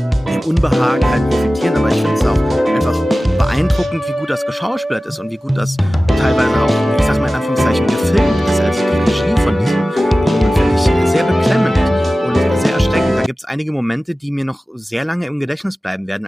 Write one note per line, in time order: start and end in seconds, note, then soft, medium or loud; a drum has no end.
0.00 0.12 B2 medium
0.00 0.71 C4 medium
0.00 0.71 D4 medium
0.00 0.72 E4 medium
0.00 0.72 G4 medium
0.00 0.72 B4 medium
0.11 0.35 C3 medium
0.11 muted clean electric guitar stroke soft
0.11 kick medium
0.11 closed hi-hat medium
0.26 0.40 G3 medium
0.26 0.40 D4 medium
0.26 0.40 E4 medium
0.26 0.41 B4 medium
0.26 closed hi-hat soft
0.42 closed hi-hat medium
0.56 0.68 C2 medium
0.56 muted clean electric guitar stroke soft
0.56 kick medium
0.56 closed hi-hat medium
0.71 0.83 C3 medium
0.71 1.00 C4 medium
0.71 1.00 D4 medium
0.71 1.00 E4 medium
0.71 1.02 G4 medium
0.71 1.02 B4 medium
0.71 snare loud
0.71 closed hi-hat medium
0.86 muted clean electric guitar stroke soft
0.86 snare soft
0.86 closed hi-hat soft
1.01 1.17 D2 medium
1.01 1.23 A3 medium
1.01 1.49 C4 medium
1.01 1.49 D4 medium
1.01 1.49 E4 medium
1.01 1.17 E4 medium
1.01 1.16 F#4 medium
1.01 1.50 F#4 medium
1.01 1.50 A4 medium
1.01 1.16 C5 medium
1.01 kick loud
1.01 open hi-hat medium
1.16 1.31 C#2 medium
1.16 muted clean electric guitar stroke soft
1.16 closed hi-hat soft
1.31 1.54 D2 medium
1.31 1.52 A3 medium
1.31 1.46 E4 medium
1.31 1.45 F#4 medium
1.31 1.45 C5 medium
1.31 closed hi-hat loud
1.46 muted clean electric guitar stroke soft
1.61 2.04 C4 medium
1.61 2.05 D4 medium
1.61 2.05 E4 medium
1.61 2.05 F#4 medium
1.61 2.05 A4 medium
1.61 muted clean electric guitar stroke soft
1.61 closed hi-hat medium
1.76 1.87 D2 medium
1.76 1.90 A3 medium
1.76 1.90 E4 medium
1.76 1.90 F#4 medium
1.76 1.91 C5 medium
1.76 closed hi-hat soft
1.90 2.14 A2 medium
1.90 snare loud
1.90 closed hi-hat medium
2.05 2.19 A3 medium
2.05 2.20 E4 medium
2.05 2.20 F#4 medium
2.05 2.21 C5 medium
2.05 closed hi-hat soft
2.20 2.55 D2 medium
2.20 2.42 C4 medium
2.20 2.42 D4 medium
2.20 2.42 E4 medium
2.20 2.43 F#4 medium
2.20 2.43 A4 medium
2.20 2.53 A4 medium
2.20 muted clean electric guitar stroke soft
2.20 kick medium
2.20 open hi-hat medium
2.35 muted clean electric guitar stroke soft
2.35 kick medium
2.35 closed hi-hat medium
2.50 3.37 C4 medium
2.50 3.37 D4 medium
2.50 3.37 E4 medium
2.50 3.37 F#4 medium
2.50 2.57 A#4 medium
2.50 3.43 C5 loud
2.50 muted clean electric guitar stroke soft
2.50 closed hi-hat medium
2.58 3.41 C5 medium
2.65 2.80 A3 medium
2.65 2.80 E4 medium
2.65 2.80 F#4 medium
2.65 2.81 C5 medium
2.65 closed hi-hat soft
2.81 3.03 E2 medium
2.81 muted clean electric guitar stroke soft
2.81 closed hi-hat medium
2.95 muted clean electric guitar stroke soft
2.95 closed hi-hat medium
3.10 muted clean electric guitar stroke soft
3.10 snare loud
3.10 closed hi-hat medium
3.25 3.37 F#2 medium
3.25 muted clean electric guitar stroke soft
3.25 kick medium
3.25 snare soft
3.25 closed hi-hat soft
3.40 3.52 C2 medium
3.40 5.79 D5 loud
3.40 kick loud
3.40 open hi-hat medium
3.55 3.67 C#2 medium
3.55 muted clean electric guitar stroke soft
3.55 closed hi-hat medium
3.70 kick loud
3.70 crash medium
5.49 high tom medium
5.79 mid tom medium
5.94 floor tom medium
6.08 6.31 D2 medium
6.08 7.84 E3 medium
6.08 6.30 A3 medium
6.08 6.95 C4 medium
6.08 7.84 C4 medium
6.08 8.16 C4 medium
6.08 6.95 D4 medium
6.08 6.30 E4 medium
6.08 6.95 E4 medium
6.08 6.30 G4 medium
6.08 6.96 G4 medium
6.08 6.16 G#4 medium
6.08 7.84 A4 loud
6.08 6.31 C5 medium
6.08 8.16 E5 medium
6.08 6.57 E5 loud
6.08 13.21 A5 medium
6.08 10.82 D6 medium
6.08 kick loud
6.08 crash loud
6.16 6.99 A4 medium
6.38 6.53 A3 medium
6.38 6.53 E4 medium
6.38 6.52 G4 medium
6.38 6.52 C5 medium
6.38 snare soft
6.38 closed hi-hat medium
6.53 6.65 D2 medium
6.53 6.67 A3 soft
6.53 6.68 E4 medium
6.53 6.68 G4 medium
6.53 6.68 C5 medium
6.53 7.31 D5 loud
6.68 6.92 A2 medium
6.68 muted clean electric guitar stroke soft
6.68 snare loud
6.68 closed hi-hat medium
6.83 muted clean electric guitar stroke soft
6.98 7.33 D2 medium
6.98 7.19 A3 medium
6.98 7.13 E4 medium
6.98 7.12 G4 loud
6.98 7.12 C5 medium
6.98 kick loud
6.98 closed hi-hat medium
7.13 muted clean electric guitar stroke soft
7.27 7.77 C5 loud
7.27 muted clean electric guitar stroke soft
7.27 closed hi-hat medium
7.43 muted clean electric guitar stroke soft
7.57 7.81 E2 medium
7.57 7.72 A3 medium
7.57 8.01 C4 medium
7.57 8.01 D4 medium
7.57 7.72 E4 medium
7.57 8.01 E4 medium
7.57 7.71 G4 medium
7.57 8.02 G4 medium
7.57 8.02 A4 medium
7.57 7.72 C5 medium
7.57 closed hi-hat medium
7.72 7.86 A3 medium
7.72 7.86 E4 medium
7.72 7.86 G4 medium
7.72 8.19 B4 loud
7.72 7.87 D5 medium
7.87 muted clean electric guitar stroke soft
7.87 snare loud
7.87 closed hi-hat medium
8.02 8.14 F2 loud
8.02 muted clean electric guitar stroke soft
8.16 8.29 E2 medium
8.16 8.38 G3 medium
8.16 9.13 G3 medium
8.16 10.52 G3 medium
8.16 9.13 B3 medium
8.16 8.32 D4 medium
8.16 9.13 D4 medium
8.16 8.31 F#4 medium
8.16 10.52 F#4 medium
8.16 9.13 F#4 medium
8.16 8.30 A4 loud
8.16 13.21 A4 medium
8.16 9.13 A4 medium
8.16 10.52 B4 medium
8.16 8.46 D5 medium
8.16 10.84 F#5 medium
8.16 kick loud
8.16 crash medium
8.32 8.44 D#2 medium
8.32 muted clean electric guitar stroke soft
8.46 8.70 E2 medium
8.46 8.68 G3 medium
8.46 8.69 D4 medium
8.46 8.69 F#4 medium
8.46 8.69 A4 medium
8.46 9.64 D5 loud
8.46 closed hi-hat loud
8.77 8.92 G3 medium
8.77 8.91 D4 medium
8.77 8.91 F#4 medium
8.77 8.90 A4 medium
8.77 snare soft
8.77 closed hi-hat medium
8.91 9.07 E2 loud
8.91 9.05 G3 soft
8.91 9.06 D4 medium
8.91 9.06 F#4 medium
8.91 9.06 A4 medium
9.06 9.30 D2 medium
9.06 muted clean electric guitar stroke soft
9.06 snare loud
9.06 closed hi-hat medium
9.21 muted clean electric guitar stroke soft
9.36 9.66 E2 medium
9.36 9.58 G3 medium
9.36 9.51 D4 medium
9.36 9.51 F#4 medium
9.36 9.50 A4 medium
9.36 kick medium
9.36 closed hi-hat medium
9.51 muted clean electric guitar stroke soft
9.66 9.89 E3 loud
9.66 9.88 G3 medium
9.66 9.82 D4 medium
9.66 9.81 F#4 medium
9.66 9.80 A4 medium
9.66 closed hi-hat medium
9.82 muted clean electric guitar stroke soft
9.96 10.39 G3 medium
9.96 10.40 B3 medium
9.96 10.40 D4 medium
9.96 10.40 F#4 medium
9.96 10.03 G#4 medium
9.96 muted clean electric guitar stroke soft
9.96 closed hi-hat medium
10.03 10.43 A4 medium
10.10 10.23 E2 medium
10.10 10.24 G3 soft
10.10 10.25 D4 soft
10.10 10.25 F#4 medium
10.10 10.25 A4 medium
10.10 kick loud
10.25 10.38 E3 medium
10.25 muted clean electric guitar stroke soft
10.25 snare loud
10.25 closed hi-hat medium
10.40 10.54 G3 medium
10.40 10.55 D4 medium
10.40 10.55 F#4 medium
10.40 10.56 A4 medium
10.40 kick medium
10.40 snare soft
10.55 10.67 E2 medium
10.55 10.77 G3 medium
10.55 10.77 B3 medium
10.55 10.78 D4 medium
10.55 10.71 D4 medium
10.55 10.78 F#4 medium
10.55 10.70 F#4 loud
10.55 10.78 A4 medium
10.55 10.70 B4 loud
10.55 kick medium
10.55 open hi-hat medium
10.71 10.83 E2 medium
10.71 muted clean electric guitar stroke soft
10.85 11.09 F2 loud
10.85 12.91 E3 medium
10.85 11.73 F3 medium
10.85 11.72 G3 medium
10.85 11.07 G3 medium
10.85 11.72 C4 medium
10.85 12.90 C4 medium
10.85 11.07 C4 medium
10.85 11.08 E4 medium
10.85 11.73 G4 medium
10.85 12.91 A4 loud
10.85 11.73 A4 medium
10.85 11.08 A4 medium
10.85 11.28 F5 loud
10.85 13.22 G5 medium
10.85 13.26 E6 medium
10.85 kick loud
10.85 closed hi-hat medium
11.15 11.31 G3 medium
11.15 11.30 C4 medium
11.15 11.30 E4 medium
11.15 11.29 A4 medium
11.15 snare soft
11.15 closed hi-hat medium
11.30 11.42 F2 medium
11.30 11.44 G3 medium
11.30 11.45 C4 medium
11.30 11.45 E4 medium
11.30 11.45 A4 medium
11.30 11.83 E5 loud
11.45 11.68 C3 medium
11.45 muted clean electric guitar stroke soft
11.45 snare loud
11.45 closed hi-hat medium
11.60 muted clean electric guitar stroke soft
11.75 12.10 E2 medium
11.75 11.96 G3 medium
11.75 11.90 C4 medium
11.75 11.89 E4 medium
11.75 11.89 A4 medium
11.75 kick medium
11.75 closed hi-hat medium
11.83 12.06 D5 loud
11.90 muted clean electric guitar stroke soft
12.05 12.51 D5 loud
12.05 muted clean electric guitar stroke soft
12.05 closed hi-hat medium
12.20 muted clean electric guitar stroke soft
12.34 12.58 F2 medium
12.34 12.79 F3 medium
12.34 12.50 G3 medium
12.34 12.78 G3 medium
12.34 12.78 C4 medium
12.34 12.49 C4 medium
12.34 12.79 E4 medium
12.34 12.49 E4 medium
12.34 12.42 G#4 medium
12.34 12.49 A4 loud
12.34 closed hi-hat medium
12.42 12.82 A4 medium
12.50 12.64 G3 soft
12.50 12.64 C4 medium
12.50 12.64 E4 medium
12.50 12.65 B4 medium
12.50 12.98 C5 medium
12.65 muted clean electric guitar stroke soft
12.65 snare loud
12.65 closed hi-hat medium
12.80 12.91 G2 medium
12.80 muted clean electric guitar stroke soft
12.80 kick medium
12.94 13.09 F1 medium
12.94 13.16 G3 medium
12.94 13.16 C4 medium
12.94 13.09 C4 medium
12.94 13.16 E4 medium
12.94 13.09 E4 medium
12.94 13.16 F4 medium
12.94 13.08 A4 medium
12.94 13.17 C5 medium
12.94 13.25 E5 loud
12.94 open hi-hat medium
13.09 13.21 F#1 medium
13.09 muted clean electric guitar stroke soft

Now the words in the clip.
dem Unbehagen halt profitieren, aber ich finde es auch einfach äh, beeindruckend, wie gut das geschauspielert ist und wie gut das teilweise auch, ich sag mal in Anführungszeichen, gefilmt ist. Also die Regie von diesem Jungen finde ich sehr beklemmend und sehr erschreckend. Da gibt es einige Momente, die mir noch sehr lange im Gedächtnis bleiben werden.